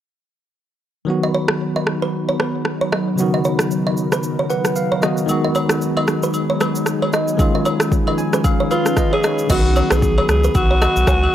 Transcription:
1.05 D#3 F#3 B3 D#4
1.10 F#4
1.23 D#5
1.34 C#5
1.48 cross-stick
1.76 D#5
1.87 cross-stick
2.02 B4
2.29 C#5
2.40 B4, cross-stick
2.65 cross-stick
2.81 C#5
2.92 D#5, cross-stick
3.16 C#3 F#3 B3 A#4, shaker
3.21 D#3 F#4
3.34 D#5
3.44 C#5, shaker
3.59 cross-stick, shaker
3.71 shaker
3.87 D#5
3.97 shaker
4.12 B4, cross-stick, shaker
4.23 shaker
4.39 C#5
4.50 B4 F#5, shaker
4.65 cross-stick, shaker
4.76 F5, shaker
4.92 C#5
5.01 D#3 F#3 B3 F#4 D#5, cross-stick, shaker
5.17 shaker
5.26 D#3 F#3 G#3 B3 G#4, high agogo, shaker
5.31 F#4
5.44 D#5
5.55 C#5, high agogo, shaker
5.69 cross-stick, shaker
5.82 shaker
5.97 D#5, high agogo
6.08 cross-stick, shaker
6.23 B4, shaker
6.34 high agogo, shaker
6.50 C#5
6.61 B4, cross-stick, high agogo, shaker
6.75 shaker
6.86 cross-stick, shaker
7.02 C#5, high agogo
7.13 D#5, cross-stick, shaker
7.28 shaker
7.37 D#3 F3 G#3 C#4, kick, high agogo, shaker
7.41 F4
7.55 D#5
7.65 C#5, high agogo, shaker
7.80 cross-stick, shaker
7.92 kick, shaker
8.07 D#5, high agogo
8.18 G#5, shaker
8.33 B4, cross-stick, shaker
8.44 F5, kick, high agogo, shaker
8.60 C#5
8.71 F4 B4 F5, high agogo, shaker
8.86 cross-stick, shaker
8.97 D#5, kick, cross-stick, shaker
9.13 G#4 C#5, high agogo
9.23 C#5 D#5, cross-stick, shaker
9.38 shaker
9.47 B1 D#3 F#3 B3 F#4 B4 D#5 D#6, kick, crash, high agogo, shaker
9.52 F#4
9.76 C#5, high agogo, shaker
9.90 B1 G#4 B4, cross-stick, shaker
10.02 kick, shaker
10.18 C#5, high agogo
10.29 C#2 G#4, cross-stick, shaker
10.44 B4, shaker
10.55 B1 F#4, kick, high agogo, shaker
10.71 C#5
10.82 D#5, cross-stick, high agogo, shaker
10.96 B1, shaker
11.07 C#2 C#5, kick, cross-stick, low woodblock, shaker
11.23 high agogo

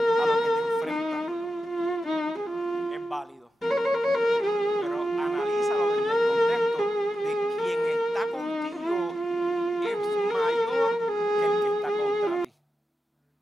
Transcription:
Already playing: A#4
0.88 D#4
1.27 F4
1.67 F4
2.07 D#4
2.37 G#4
2.46 F4
3.62 A#4
3.70 C#5
3.77 A#4
3.85 C#5
3.94 A#4
4.04 C#5
4.15 A#4
4.43 G#4
4.83 F4
5.39 G#4
5.99 A#4
6.79 G#4
7.17 G#4
7.58 A#4
8.37 D#4
8.76 F4
9.14 F4
9.85 A#4
9.94 G#4
10.30 A#4
10.71 A#4
10.99 A#4
11.08 G#4
11.88 G#4
12.26 F4

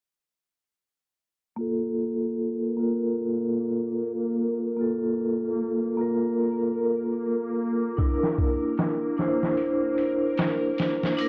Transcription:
1.56 A#3 F4 A#4
1.61 A4
2.77 A#3 F4 A#4
4.76 A#3 F4
4.81 A4
5.97 A#3 F4
6.01 A#4
7.97 D4 E4, kick, open hi-hat
8.02 A#4
8.23 snare
8.38 kick, open hi-hat
8.77 snare, open hi-hat
9.17 D4 E4, snare, open hi-hat
9.21 C5
9.43 snare
9.57 open hi-hat
9.98 open hi-hat
10.38 snare, open hi-hat
10.78 snare, open hi-hat
11.03 snare
11.17 D4 E4 A#4, open hi-hat

